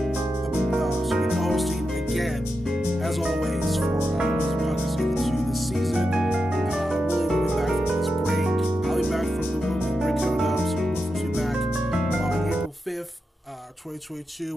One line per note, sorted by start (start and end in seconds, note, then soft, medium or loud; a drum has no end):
0.00 0.49 C2 medium
0.00 0.51 C3 medium
0.00 0.49 G#3 medium
0.00 0.54 G#3 soft
0.00 0.50 D#4 medium
0.00 0.53 D#4 medium
0.00 0.50 G4 medium
0.14 0.69 C4 soft
0.14 0.51 G4 medium
0.14 0.69 G#4 soft
0.14 0.69 C5 medium
0.14 shaker medium
0.34 shaker soft
0.52 1.07 C2 loud
0.52 1.28 C3 medium
0.52 1.07 F#3 soft
0.52 1.07 F#3 medium
0.52 0.71 A#3 soft
0.52 1.08 A#3 medium
0.52 0.72 D#4 soft
0.52 1.08 D#4 medium
0.52 shaker medium
0.73 1.08 A#3 medium
0.73 1.08 D#4 medium
0.73 1.08 F#4 medium
0.73 1.08 A#4 medium
0.73 shaker soft
0.92 shaker medium
1.10 1.29 F#2 medium
1.10 1.46 A3 medium
1.10 1.46 D#4 medium
1.10 1.28 D#4 medium
1.10 1.46 F#4 medium
1.10 1.30 A#4 medium
1.10 1.30 C5 medium
1.10 1.30 D#5 medium
1.10 shaker soft
1.29 1.48 F2 medium
1.29 2.05 F3 medium
1.29 2.03 A3 soft
1.29 2.03 D#4 soft
1.29 shaker medium
1.49 2.04 C2 medium
1.49 1.85 A3 medium
1.49 1.85 D#4 medium
1.49 1.85 F#4 medium
1.49 shaker soft
1.69 shaker medium
1.88 2.44 C#4 medium
1.88 2.45 G#4 medium
1.88 2.45 C5 medium
1.88 shaker soft
2.07 2.61 A#1 medium
2.07 3.58 C#3 soft
2.07 3.58 G#3 soft
2.07 2.82 A#3 medium
2.07 shaker medium
2.27 shaker soft
2.46 shaker medium
2.65 2.83 F2 medium
2.65 3.01 C#4 medium
2.65 3.01 G#4 medium
2.65 3.01 C5 medium
2.65 shaker soft
2.84 3.20 F2 medium
2.84 3.60 F3 medium
2.84 shaker medium
3.04 3.39 C#4 medium
3.04 3.40 G#4 medium
3.04 3.40 C5 medium
3.04 shaker soft
3.23 3.60 C#2 medium
3.23 3.61 D#4 medium
3.23 3.78 D#5 medium
3.23 shaker medium
3.42 4.16 E3 medium
3.42 4.16 A#3 medium
3.42 4.16 D#4 medium
3.42 shaker soft
3.61 4.16 F#1 loud
3.61 4.37 F#2 medium
3.61 4.16 E3 soft
3.61 4.16 G#3 soft
3.61 4.17 A#3 soft
3.61 4.17 D#4 medium
3.61 shaker medium
3.77 3.80 C5 soft
3.81 4.17 C#4 medium
3.81 4.17 G#4 medium
3.81 4.18 A#4 medium
3.81 4.17 C#5 medium
3.81 shaker soft
4.01 shaker medium
4.19 4.37 C#2 medium
4.19 4.37 E3 soft
4.19 4.56 E3 medium
4.19 4.37 G#3 soft
4.19 4.37 A#3 soft
4.19 4.56 A#3 medium
4.19 4.37 D#4 soft
4.19 4.56 D#4 medium
4.19 4.32 E4 medium
4.19 4.32 A#4 medium
4.19 4.32 C#5 medium
4.19 4.31 E5 medium
4.19 shaker soft
4.38 4.75 C#2 medium
4.38 5.14 C#3 medium
4.38 shaker medium
4.58 4.94 E3 medium
4.58 4.94 A#3 medium
4.58 4.94 D#4 medium
4.58 shaker soft
4.78 5.14 C#2 loud
4.78 shaker medium
4.97 5.71 A#3 medium
4.97 5.72 D#4 medium
4.97 5.72 F#4 medium
4.97 shaker soft
5.15 5.70 B1 loud
5.15 5.92 B2 medium
5.15 5.71 D#3 soft
5.15 5.71 A#3 soft
5.15 5.72 C#4 medium
5.15 shaker medium
5.37 shaker soft
5.55 shaker medium
5.74 5.92 F#2 medium
5.74 6.10 A#3 medium
5.74 6.10 D#4 medium
5.74 6.10 F#4 medium
5.74 shaker soft
5.93 6.29 F#2 medium
5.93 6.69 F#2 medium
5.93 6.11 D#3 soft
5.93 6.11 A#3 soft
5.93 6.11 C#4 soft
5.93 6.13 F#5 medium
5.93 shaker medium
6.13 6.48 A#3 medium
6.13 6.48 D#4 medium
6.13 6.49 F#4 medium
6.13 6.31 G#5 medium
6.13 shaker soft
6.31 6.68 F#2 loud
6.31 6.52 F5 medium
6.31 shaker medium
6.51 7.26 G#3 medium
6.51 7.26 D4 medium
6.51 7.26 F#4 medium
6.51 6.70 D#5 medium
6.51 shaker soft
6.70 7.25 E2 loud
6.70 7.46 E3 medium
6.70 6.91 D5 medium
6.70 shaker medium
6.90 7.86 F#3 soft
6.90 7.86 G#3 soft
6.90 7.86 D4 soft
6.90 7.09 B4 medium
6.90 shaker soft
7.09 7.29 A#4 medium
7.09 shaker medium
7.28 7.47 B1 medium
7.28 7.64 G#3 medium
7.28 7.65 D4 medium
7.28 7.65 F#4 medium
7.28 7.48 A4 medium
7.28 shaker soft
7.48 7.84 B1 medium
7.48 8.24 B2 medium
7.48 7.69 G#4 medium
7.48 shaker medium
7.67 8.23 G#3 medium
7.67 8.23 D4 medium
7.67 8.23 F#4 medium
7.67 7.87 A#4 medium
7.67 shaker soft
7.86 8.23 E2 medium
7.86 8.04 F#3 soft
7.86 8.04 G#3 soft
7.86 8.05 D4 soft
7.86 8.07 B4 medium
7.86 shaker medium
8.07 8.25 A4 medium
8.07 shaker soft
8.25 8.79 F#2 loud
8.25 9.01 F#2 medium
8.25 8.64 D#3 medium
8.25 9.02 G#3 soft
8.25 9.02 A#3 soft
8.25 8.64 A#3 soft
8.25 8.64 C#4 medium
8.25 9.03 D#4 soft
8.25 8.46 A#4 medium
8.25 shaker medium
8.44 8.57 F#4 medium
8.44 shaker soft
8.63 shaker medium
8.83 9.01 C#2 medium
8.83 9.19 D#3 medium
8.83 9.19 A#3 medium
8.83 9.19 C#4 medium
8.83 shaker soft
9.03 9.39 C#2 medium
9.03 9.79 C#3 medium
9.03 9.20 G#3 soft
9.03 9.20 A#3 soft
9.03 9.21 D#4 soft
9.03 shaker medium
9.22 9.58 D#3 medium
9.22 9.58 A#3 medium
9.22 9.58 C#4 medium
9.22 shaker soft
9.41 9.77 C#2 medium
9.41 shaker medium
9.61 10.35 F#3 medium
9.61 10.35 A#3 medium
9.61 10.36 D#4 medium
9.61 shaker soft
9.80 10.34 C2 loud
9.80 10.56 C3 medium
9.80 10.35 F#3 soft
9.80 10.35 A#3 soft
9.80 10.36 D#4 medium
9.80 shaker medium
10.01 10.19 D4 medium
10.01 shaker soft
10.19 10.39 F#4 medium
10.19 shaker medium
10.39 10.56 F#2 medium
10.39 10.74 A3 medium
10.39 10.74 D#4 medium
10.39 10.74 F#4 medium
10.39 10.75 A4 medium
10.39 shaker soft
10.57 10.94 F2 medium
10.57 11.33 F3 medium
10.57 10.83 A3 soft
10.57 10.84 D#4 soft
10.57 shaker medium
10.76 11.12 A3 medium
10.76 11.12 D#4 medium
10.76 11.13 F#4 medium
10.76 shaker soft
10.96 11.32 F2 loud
10.96 shaker medium
11.14 11.89 G#3 medium
11.14 11.89 C#4 medium
11.14 11.89 F4 medium
11.14 shaker soft
11.34 11.89 A#1 loud
11.34 12.09 A#2 medium
11.34 11.89 C#3 soft
11.34 11.90 G#3 soft
11.34 shaker medium
11.54 11.73 C5 medium
11.54 shaker soft
11.73 11.93 C#5 medium
11.73 shaker medium
11.92 12.11 F2 medium
11.92 12.28 F3 medium
11.92 12.28 B3 medium
11.92 12.28 D#4 medium
11.92 12.12 E5 medium
11.92 shaker soft
12.10 12.48 G1 medium
12.10 12.66 G2 medium
12.10 12.66 D#3 soft
12.10 12.66 F3 soft
12.10 12.66 B3 soft
12.10 12.31 F5 medium
12.10 shaker medium
12.31 12.66 F3 medium
12.31 12.66 B3 medium
12.31 12.66 D#4 medium
12.31 12.50 G#4 medium
12.31 shaker soft
12.50 12.66 D#2 medium
12.50 12.66 B4 medium
12.50 shaker medium